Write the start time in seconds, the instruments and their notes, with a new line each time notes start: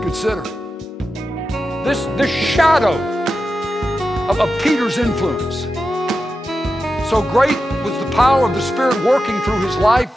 Already playing: tine electric piano G#3 B3 D#4 F#4 A#4 C#5, tenor saxophone F#4
0.08 kick, closed hi-hat
0.29 kick, closed hi-hat
0.44 cross-stick, closed hi-hat
0.79 muted fingered electric bass stroke, closed hi-hat
1.00 fingered electric bass A#1, kick, closed hi-hat
1.15 clean electric guitar B3 D#4, closed hi-hat
1.36 clean electric guitar D#4 F#4
1.49 fingered electric bass A#1, tenor saxophone C#4, clean electric guitar F#4 A#4, kick, closed hi-hat
1.70 closed hi-hat
1.85 fingered electric bass C#2, tine electric piano C#3 G#3 D#4 F#4 A#4, clean electric guitar F4 G#4
1.94 tine electric piano B4
2.06 fingered electric bass B1, clean electric guitar D#4 F#4
2.21 fingered electric bass F1, snare
2.42 snare
2.55 fingered electric bass F#1, tine electric piano F#3 C#4 G#4 F5, tenor saxophone F4, string machine G#4 F5 G#5 A#5, kick, crash, shaker
2.60 tine electric piano A#4
2.76 shaker
2.92 closed hi-hat
3.11 shaker
3.26 tenor saxophone G#4, finger snap, snare, clap, closed hi-hat, shaker
3.47 shaker
3.62 muted fingered electric bass stroke, closed hi-hat
3.82 fingered electric bass G#1, kick, shaker
3.97 tenor saxophone F#4, closed hi-hat, shaker
4.16 kick, shaker
4.32 fingered electric bass G#1, tenor saxophone A#4, kick, closed hi-hat, shaker
4.54 shaker
4.66 finger snap, snare, clap, closed hi-hat, shaker
4.88 shaker
5.02 fingered electric bass E1, tine electric piano E3 B3 F#4 D#5, string machine D#5 D#6, kick, closed hi-hat
5.07 tine electric piano G4, tenor saxophone G#4
5.14 tine electric piano G#4
5.24 shaker
5.39 fingered electric bass E1, closed hi-hat, shaker
5.58 shaker
5.74 tenor saxophone F#4, closed hi-hat
5.94 shaker
6.08 finger snap, snare, clap, closed hi-hat, shaker
6.29 shaker
6.44 tenor saxophone E4, muted fingered electric bass stroke, closed hi-hat
6.65 fingered electric bass F#1, kick, shaker
6.80 tenor saxophone D#4, closed hi-hat, shaker
6.99 kick, shaker
7.14 fingered electric bass G#1, tenor saxophone C#4, kick, closed hi-hat, shaker
7.36 shaker
7.48 finger snap, muted fingered electric bass stroke, snare, clap, closed hi-hat, shaker
7.70 fingered electric bass A#1, kick, shaker
7.86 tine electric piano E3 B3 D#4 F#4 G#4, closed hi-hat
8.06 fingered electric bass E1, shaker
8.20 fingered electric bass F#1, tine electric piano F#3 C#4 G#4, tenor saxophone F4, string machine G#4 C#5 A#5, kick, closed hi-hat, shaker
8.25 tine electric piano A#4
8.40 shaker
8.56 closed hi-hat
8.76 shaker
8.91 tenor saxophone G#4, finger snap, snare, clap, closed hi-hat, shaker
9.11 shaker
9.26 muted fingered electric bass stroke, open hi-hat
9.47 fingered electric bass G#1, kick, shaker
9.62 tenor saxophone F#4, closed hi-hat, shaker
9.81 kick, shaker
9.96 fingered electric bass G#1, tenor saxophone A#4, kick, closed hi-hat, shaker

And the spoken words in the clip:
consider. This, this shadow of, of Peter's influence. So great was the power of the Spirit working through his life